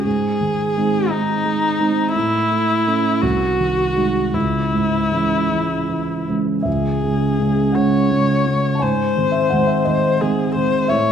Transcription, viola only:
0.04 1.12 G#4 soft
1.10 2.13 D#4 soft
2.14 3.23 E4 soft
3.22 4.35 F#4 soft
4.34 6.28 E4 soft
6.66 7.76 G#4 soft
7.75 8.84 C#5 soft
8.82 9.87 C5 soft
9.88 10.23 C5 soft
10.21 10.54 G#4 soft
10.55 10.91 C5 soft
10.89 11.12 C#5 soft

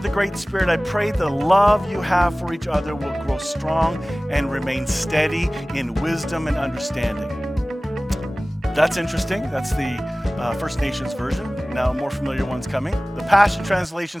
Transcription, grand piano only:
0.07 0.33 A3 loud
0.07 0.33 E4 medium
0.07 0.33 G#4 medium
0.07 0.33 C#5 loud
0.60 0.87 A3 medium
0.60 0.87 E4 medium
0.60 0.87 G#4 medium
0.60 0.87 C#5 medium
1.14 1.40 A3 medium
1.14 1.40 F#4 medium
1.14 1.41 G#4 medium
1.14 1.41 E5 medium
1.68 1.94 A3 medium
1.68 1.94 F#4 medium
1.68 1.94 G#4 medium
1.68 1.94 E5 loud
1.94 2.59 B3 medium
1.94 2.59 D4 medium
1.94 2.59 A4 medium
1.94 2.59 C#5 medium
2.75 3.01 B3 loud
2.75 3.00 D4 medium
2.75 3.01 A4 medium
2.75 3.01 C#5 loud
3.01 3.66 A3 medium
3.01 3.66 D4 medium
3.01 3.66 F#4 medium
3.01 3.66 C#5 medium
3.81 4.08 A3 medium
3.81 4.08 D4 medium
3.81 4.08 F#4 medium
3.81 4.08 C#5 loud
4.36 4.62 A3 medium
4.36 4.62 E4 medium
4.36 4.62 G#4 medium
4.36 4.62 C#5 medium
4.89 5.15 A3 medium
4.89 5.15 E4 medium
4.89 5.16 G#4 medium
4.89 5.16 C#5 medium
5.43 5.69 A3 medium
5.43 5.69 F#4 medium
5.43 5.69 G#4 medium
5.43 5.69 E5 medium
5.96 6.22 A3 loud
5.96 6.23 F#4 loud
5.96 6.23 G#4 loud
5.96 6.23 E5 loud
6.23 6.87 B3 medium
6.23 6.87 D4 medium
6.23 6.87 A4 medium
6.23 6.88 C#5 loud
7.03 7.30 B3 medium
7.03 7.29 D4 medium
7.03 7.30 A4 medium
7.03 7.29 C#5 medium
7.30 7.94 A3 medium
7.30 7.94 D4 medium
7.30 7.94 F#4 medium
7.30 7.95 C#5 medium
8.10 8.37 A3 medium
8.10 8.37 D4 medium
8.10 8.37 F#4 medium
8.10 8.37 C#5 loud
8.64 8.90 A3 medium
8.64 8.90 E4 medium
8.64 8.90 G#4 medium
8.64 8.91 C#5 medium
9.18 9.44 A3 medium
9.18 9.44 E4 medium
9.18 9.44 G#4 medium
9.18 9.44 C#5 medium
9.71 9.97 A3 medium
9.71 9.98 F#4 medium
9.71 9.98 G#4 medium
9.71 9.98 E5 medium
10.24 10.51 A3 medium
10.24 10.51 F#4 medium
10.24 10.51 G#4 medium
10.24 10.51 E5 loud
10.51 11.16 B3 medium
10.51 11.16 D4 medium
10.51 11.16 A4 medium
10.51 11.16 D5 medium
11.31 11.58 B3 medium
11.31 11.57 D4 medium
11.31 11.58 A4 medium
11.31 11.58 C#5 medium
11.58 12.23 A3 medium
11.58 12.23 D4 medium
11.58 12.23 F#4 medium
11.58 12.23 D5 medium
12.39 12.65 A3 loud
12.39 12.65 D4 loud
12.39 12.65 F#4 loud
12.39 12.66 C#5 loud
12.92 13.19 A3 loud
12.92 13.19 E4 medium
12.92 13.19 G#4 loud
12.92 13.19 C#5 loud
13.46 13.72 A3 medium
13.46 13.73 E4 medium
13.46 13.73 G#4 medium
13.46 13.73 C#5 medium

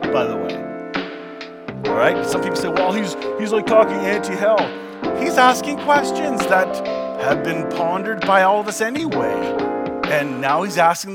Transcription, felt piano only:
0.02 1.71 F3 loud
0.02 1.71 C4 medium
0.02 1.72 D4 medium
0.02 1.73 E4 medium
0.07 1.73 A4 loud
1.84 2.27 G#3 medium
1.84 2.27 C4 medium
1.84 2.28 D4 medium
1.88 2.29 F4 medium
1.88 2.29 A#4 loud
2.29 3.56 G#3 medium
2.29 3.57 C4 medium
2.29 3.57 D4 medium
2.33 2.78 F4 medium
2.33 2.77 A#4 loud
2.78 3.21 A#4 medium
2.78 3.20 D5 medium
3.23 3.51 G#4 medium
3.23 3.50 C5 medium
3.52 3.69 F4 medium
3.52 3.95 G#4 medium
3.66 5.00 G3 loud
3.66 5.04 D4 medium
3.66 5.04 D#4 medium
3.66 5.05 F4 medium
3.71 3.78 A4 medium
3.78 5.09 A#4 medium
5.02 5.87 G3 medium
5.02 5.88 C4 medium
5.02 5.88 E4 medium
5.06 5.89 F4 medium
5.06 5.90 A4 loud
5.93 7.20 G3 medium
5.93 7.20 C4 medium
5.93 7.21 E4 medium
5.97 7.22 F4 medium
5.97 7.22 G4 loud
6.41 6.69 A4 medium
6.41 6.68 C5 medium
6.70 6.85 D5 medium
6.87 7.14 C5 medium
6.87 7.14 E5 medium
7.16 7.33 A4 medium
7.16 7.58 C5 medium
7.29 8.98 F3 medium
7.29 8.99 C4 medium
7.29 8.99 D4 medium
7.34 9.00 E4 medium
7.34 9.01 A4 loud
9.11 9.54 G#3 medium
9.11 9.55 C4 medium
9.11 9.55 D4 medium
9.11 9.56 F4 medium
9.16 9.57 A#4 medium
9.56 10.83 G#3 medium
9.56 10.84 C4 medium
9.56 10.84 D4 medium
9.60 10.85 F4 medium
9.60 10.86 G#4 loud

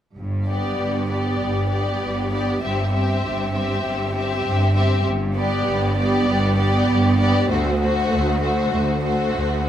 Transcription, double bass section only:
0.16 0.71 G1 soft
0.78 1.33 G1 soft
1.40 1.94 G1 soft
2.01 2.55 G1 soft
2.62 3.16 G1 soft
3.23 3.77 G1 soft
3.84 4.38 G1 soft
4.44 4.98 G1 soft
5.05 5.59 G1 medium
5.66 6.20 G1 medium
6.27 6.81 G1 medium
6.89 7.43 G1 medium
7.50 8.04 D2 medium
8.11 8.65 D2 medium
8.73 9.28 D2 soft
9.36 9.69 D2 soft

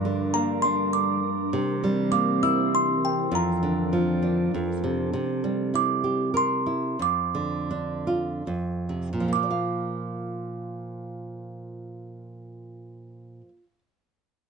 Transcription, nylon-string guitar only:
0.00 1.49 G2 medium
0.05 1.20 D3 soft
0.34 1.49 A#3 medium
0.64 1.51 D4 soft
1.53 3.27 C3 medium
1.84 2.98 G3 soft
2.12 3.27 A#3 medium
2.43 3.29 E4 soft
3.32 4.48 F2 medium
3.63 4.50 D3 medium
3.93 4.51 F3 medium
4.22 4.51 D4 soft
4.54 5.12 F2 medium
4.84 5.12 C3 soft
5.13 6.96 C3 medium
5.44 6.63 G3 soft
5.74 6.65 E4 soft
6.04 6.33 G4 soft
6.34 6.97 A#4 soft
6.66 6.98 E4 soft
6.99 8.41 F2 medium
7.35 8.43 D3 soft
7.71 8.44 D4 soft
8.07 8.45 F4 soft
8.47 9.30 F2 soft
8.89 9.12 C3 soft
9.13 13.41 A#2 soft
9.20 13.48 F3 soft
9.28 13.56 A#3 soft
9.35 13.63 F4 soft
9.43 9.50 D5 soft
9.51 13.78 F5 soft

